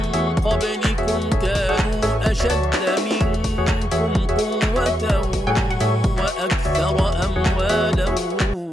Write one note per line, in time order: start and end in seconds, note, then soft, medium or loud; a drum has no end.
0.00 0.12 E2 loud
0.00 8.54 F#4 medium
0.00 1.30 G#4 medium
0.00 8.54 B4 medium
0.00 8.54 E5 medium
0.00 1.30 F#5 medium
0.00 2.26 G#5 medium
0.00 1.29 C#6 medium
0.00 closed hi-hat medium
0.13 0.48 E2 medium
0.13 0.28 F#4 medium
0.13 0.28 G#4 medium
0.13 0.28 C#5 medium
0.13 0.28 E5 loud
0.13 open hi-hat loud
0.37 kick loud
0.37 closed hi-hat medium
0.51 0.59 E2 loud
0.51 0.61 F#4 medium
0.51 0.61 G#4 medium
0.51 0.61 C#5 medium
0.51 0.61 E5 loud
0.51 closed hi-hat medium
0.61 open hi-hat loud
0.74 closed hi-hat soft
0.84 kick loud
0.84 clap loud
0.84 closed hi-hat medium
0.98 1.30 E2 medium
0.98 1.17 F#4 medium
0.98 1.17 G#4 medium
0.98 1.17 C#5 medium
0.98 1.17 E5 medium
0.98 closed hi-hat medium
1.08 open hi-hat loud
1.22 closed hi-hat soft
1.32 1.66 A1 medium
1.32 1.46 G#4 loud
1.32 2.25 A4 medium
1.32 1.46 A4 medium
1.32 1.46 C#5 medium
1.32 1.46 E5 loud
1.32 2.25 G#5 medium
1.32 8.54 C#6 medium
1.32 kick loud
1.32 closed hi-hat medium
1.45 closed hi-hat medium
1.55 kick medium
1.55 open hi-hat loud
1.69 2.00 A1 loud
1.69 1.88 G#4 loud
1.69 1.88 A4 medium
1.69 1.88 C#5 medium
1.69 1.88 F#5 loud
1.69 closed hi-hat soft
1.79 kick loud
1.79 clap loud
1.79 closed hi-hat medium
1.93 closed hi-hat medium
2.02 2.37 A1 loud
2.02 2.17 G#4 medium
2.02 2.17 A4 medium
2.02 2.17 C#5 medium
2.02 2.17 E5 loud
2.02 open hi-hat loud
2.26 3.20 F#4 medium
2.26 3.20 E5 medium
2.26 kick loud
2.26 closed hi-hat medium
2.40 2.48 D2 loud
2.40 2.48 F#4 medium
2.40 2.48 C#5 medium
2.40 2.48 D5 medium
2.40 2.48 E5 loud
2.40 clap soft
2.40 closed hi-hat medium
2.50 2.73 D2 medium
2.50 2.84 F#4 medium
2.50 2.84 C#5 medium
2.50 2.84 D5 medium
2.50 2.84 A5 medium
2.50 open hi-hat loud
2.63 closed hi-hat soft
2.73 snare medium
2.73 clap loud
2.73 open hi-hat medium
2.87 2.98 F#4 medium
2.87 2.98 C#5 medium
2.87 2.98 D5 medium
2.87 2.98 E5 medium
2.87 snare medium
2.87 closed hi-hat medium
2.97 snare medium
2.97 open hi-hat loud
3.11 snare medium
3.11 closed hi-hat soft
3.21 3.55 E2 medium
3.21 3.35 F#4 loud
3.21 5.08 G#4 medium
3.21 3.35 G#4 medium
3.21 3.35 C#5 loud
3.21 3.35 E5 loud
3.21 5.08 F#5 medium
3.21 kick loud
3.21 closed hi-hat medium
3.34 closed hi-hat medium
3.44 kick medium
3.44 open hi-hat loud
3.58 3.89 E2 loud
3.58 3.77 F#4 loud
3.58 3.77 G#4 medium
3.58 3.77 C#5 medium
3.58 3.77 F#5 loud
3.68 kick loud
3.68 clap loud
3.68 closed hi-hat medium
3.82 closed hi-hat medium
3.91 4.26 E2 loud
3.91 4.06 F#4 medium
3.91 4.06 G#4 medium
3.91 4.06 C#5 medium
3.91 4.06 E5 loud
3.91 open hi-hat loud
4.07 8.54 G#5 medium
4.15 kick loud
4.15 closed hi-hat medium
4.29 4.37 E2 loud
4.29 4.39 F#4 medium
4.29 4.39 G#4 medium
4.29 4.39 C#5 medium
4.29 4.39 E5 loud
4.29 closed hi-hat medium
4.39 open hi-hat loud
4.52 closed hi-hat soft
4.62 kick loud
4.62 clap loud
4.62 closed hi-hat medium
4.76 5.08 E2 loud
4.76 4.95 F#4 medium
4.76 4.95 G#4 medium
4.76 4.95 C#5 medium
4.76 4.95 E5 loud
4.76 closed hi-hat medium
4.86 5.05 E5 medium
4.86 open hi-hat loud
5.00 closed hi-hat soft
5.10 5.44 A1 loud
5.10 5.24 G#4 loud
5.10 5.24 A4 medium
5.10 6.03 A4 medium
5.10 5.24 C#5 medium
5.10 5.24 E5 loud
5.10 6.03 G#5 medium
5.10 kick loud
5.10 closed hi-hat medium
5.23 closed hi-hat medium
5.33 kick medium
5.33 open hi-hat loud
5.47 5.78 A2 loud
5.47 5.66 G#4 medium
5.47 5.66 A4 medium
5.47 5.66 C#5 medium
5.47 5.66 F#5 loud
5.47 5.68 G#5 medium
5.57 kick loud
5.57 clap loud
5.57 closed hi-hat medium
5.70 6.10 F#5 loud
5.70 closed hi-hat medium
5.80 6.15 A2 loud
5.80 5.95 G#4 medium
5.80 5.95 A4 medium
5.80 5.95 C#5 medium
5.80 5.95 E5 loud
5.80 open hi-hat loud
6.04 6.98 F#4 medium
6.04 6.98 E5 medium
6.04 kick loud
6.04 closed hi-hat medium
6.18 6.26 D2 loud
6.18 6.28 F#4 medium
6.18 6.28 C#5 medium
6.18 6.28 D5 medium
6.18 6.28 E5 loud
6.18 clap soft
6.18 closed hi-hat medium
6.28 open hi-hat loud
6.41 closed hi-hat soft
6.51 kick loud
6.51 clap loud
6.51 closed hi-hat medium
6.65 6.97 D2 medium
6.65 6.84 F#4 medium
6.65 6.84 C#5 medium
6.65 6.84 D5 medium
6.65 6.84 E5 loud
6.65 closed hi-hat medium
6.75 7.04 E5 medium
6.75 open hi-hat loud
6.89 closed hi-hat soft
6.98 7.33 E2 loud
6.98 7.13 F#4 loud
6.98 7.13 G#4 medium
6.98 8.54 G#4 medium
6.98 7.13 C#5 medium
6.98 7.13 E5 loud
6.98 8.54 F#5 medium
6.98 kick loud
6.98 closed hi-hat medium
7.12 closed hi-hat medium
7.22 kick medium
7.22 open hi-hat loud
7.36 7.67 E2 loud
7.36 7.55 F#4 loud
7.36 7.55 G#4 medium
7.36 7.55 C#5 medium
7.36 7.55 F#5 loud
7.46 kick loud
7.46 clap loud
7.46 closed hi-hat medium
7.59 closed hi-hat medium
7.69 8.04 E2 loud
7.69 7.84 F#4 medium
7.69 7.84 G#4 medium
7.69 7.84 C#5 medium
7.69 7.84 E5 loud
7.69 open hi-hat loud
7.93 kick loud
7.93 closed hi-hat medium
8.07 8.15 E2 loud
8.07 8.17 F#4 medium
8.07 8.17 G#4 medium
8.07 8.17 C#5 medium
8.07 8.17 E5 loud
8.07 closed hi-hat medium
8.17 open hi-hat loud
8.30 closed hi-hat soft
8.40 kick loud
8.40 clap loud
8.40 closed hi-hat medium